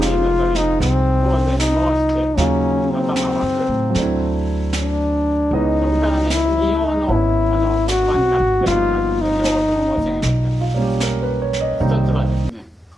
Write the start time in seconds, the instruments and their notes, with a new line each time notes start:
Already playing: upright bass F1, grand piano F3 G#3 C4 D#4 G4
0.02 trombone F4, snare, hi-hat pedal
0.54 grand piano C4 D#4 F4 G#4, trombone D#4, snare
0.80 upright bass C2, trombone C4, brush sweep, snare
1.59 trombone D#4, snare, hi-hat pedal
2.36 upright bass D#2, grand piano C#3 F#3 A#3 D#4 F4, trombone C#4, brush sweep, snare
2.92 trombone C4
3.16 snare, hi-hat pedal
3.42 upright bass F#2
3.68 upright bass A2
3.90 grand piano F#3 A3
3.95 upright bass D2, grand piano C4, brush sweep, snare
3.99 grand piano D4 E4
4.73 snare, hi-hat pedal
4.79 trombone D4
5.51 upright bass C#2, grand piano E3 G#3 B3 C#4 D#5, trombone D#4, brush sweep
6.30 trombone E4, snare, hi-hat pedal
6.85 trombone D#4
7.09 upright bass G#1, grand piano B3 C#4 E4, trombone E4, brush sweep
7.88 trombone F#4, snare, hi-hat pedal
8.14 upright bass B1
8.40 upright bass G#1
8.61 grand piano F3 G3
8.66 upright bass G1, grand piano A#3 B3, trombone F4, brush sweep, snare
8.72 grand piano D#4
9.21 trombone D#4
9.44 snare, hi-hat pedal
9.97 upright bass F#1
10.22 upright bass B1, brush sweep, snare
10.61 grand piano F4
10.74 grand piano G3 A#3 C#4
10.82 grand piano G4
11.00 grand piano A#4, snare, hi-hat pedal
11.22 grand piano B4
11.42 grand piano C#5
11.53 snare
11.60 grand piano D#5
11.79 upright bass C2, grand piano D#3 G3 A#3 C4 D#4, brush sweep